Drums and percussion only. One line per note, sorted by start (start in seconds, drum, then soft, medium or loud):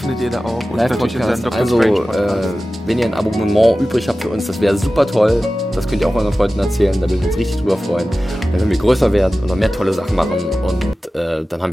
0.03 shaker medium
0.18 open hi-hat soft
0.18 shaker soft
0.32 shaker medium
0.47 open hi-hat medium
0.47 shaker soft
0.61 finger snap medium
0.61 shaker medium
0.79 shaker soft
0.93 shaker medium
1.09 open hi-hat medium
1.09 shaker soft
1.22 shaker medium
1.37 open hi-hat medium
1.52 shaker medium
1.68 finger snap soft
1.68 open hi-hat medium
1.68 shaker soft
1.82 finger snap medium
1.82 shaker medium
1.98 open hi-hat soft
2.13 shaker medium
2.28 open hi-hat medium
2.28 shaker soft
2.42 shaker medium
2.58 open hi-hat soft
2.58 shaker soft
2.73 shaker medium
2.88 open hi-hat medium
2.88 shaker soft
3.02 finger snap medium
3.02 shaker medium
3.18 finger snap soft
3.18 shaker soft
3.33 shaker medium
3.48 open hi-hat medium
3.48 shaker medium
3.63 shaker medium
3.78 open hi-hat medium
3.93 shaker medium
4.07 open hi-hat medium
4.07 shaker soft
4.21 finger snap medium
4.21 shaker soft
4.38 open hi-hat soft
4.38 shaker soft
4.53 shaker medium
4.68 open hi-hat medium
4.68 shaker soft
4.82 kick loud
4.82 shaker medium
4.98 open hi-hat soft
5.12 shaker medium
5.28 kick loud
5.28 open hi-hat medium
5.28 shaker medium
5.42 shaker medium
5.59 shaker soft
5.73 shaker medium
5.88 open hi-hat medium
5.88 shaker soft
6.02 finger snap medium
6.02 shaker medium
6.18 open hi-hat medium
6.18 shaker soft
6.32 kick loud
6.32 shaker medium
6.48 open hi-hat medium
6.48 shaker soft
6.62 shaker medium
6.78 open hi-hat medium
6.93 shaker medium
7.08 open hi-hat medium
7.08 shaker medium
7.22 kick loud
7.22 shaker medium
7.38 open hi-hat soft
7.52 shaker medium
7.69 open hi-hat medium
7.69 shaker medium
7.83 shaker medium
7.99 shaker medium
8.12 kick loud
8.12 shaker medium
8.28 open hi-hat medium
8.28 shaker soft
8.42 finger snap medium
8.42 shaker medium
8.58 open hi-hat medium
8.58 shaker soft
8.72 kick medium
8.72 shaker medium
8.88 open hi-hat medium
8.88 shaker soft
9.02 shaker medium
9.18 open hi-hat medium
9.32 shaker medium
9.47 open hi-hat medium
9.47 shaker soft
9.62 kick loud
9.62 shaker medium
9.77 open hi-hat soft
9.93 shaker medium
10.07 kick loud
10.07 open hi-hat medium
10.07 shaker medium
10.22 shaker medium
10.39 shaker medium
10.52 shaker medium
10.68 open hi-hat medium
10.68 shaker medium
10.81 finger snap medium
10.81 shaker medium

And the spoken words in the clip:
findet ihr da auch. Und natürlich unseren Dr. Also, Strange-Podcast. äh, wenn ihr ein Abonnement übrig habt für uns, das wäre super toll. Das könnt ihr auch euren Freunden erzählen, da würden wir uns richtig drüber freuen. Dann können wir größer werden und noch mehr tolle Sachen machen und äh, dann haben